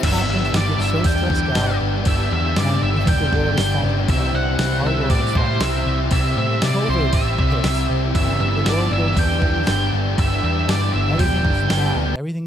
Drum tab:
CC |x-------|--------|--------|--------|
HH |o-o-o-o-|o-o-o-o-|o-o-o-o-|o-o-o-o-|
SD |--o--oo-|--o--oo-|--o---o-|--o---o-|
BD |o---oo--|o---oo--|o---oo--|o---oo--|

CC |--------|--------|
HH |o-o-o-o-|o-o-o-o-|
SD |--o---o-|--o---o-|
BD |o---oo--|o---oo--|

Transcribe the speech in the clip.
happens, we get so stressed out and we think the world is falling apart. Our world is falling apart. You know, COVID hits and the world goes crazy. Everything is mad, everything